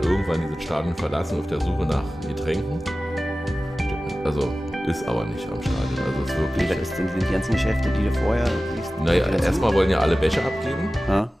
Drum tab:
CC |------|------|------|x-----|
RD |------|------|------|xxxxxx|
HH |xxxxxx|xxxxxx|xxx---|------|
SD |---r--|---r--|------|---o--|
BD |o-----|o----o|o-----|o----o|

CC |------|------|
RD |xxxxxx|xxxxxx|
HH |------|------|
SD |---o--|---o--|
BD |o-----|o----o|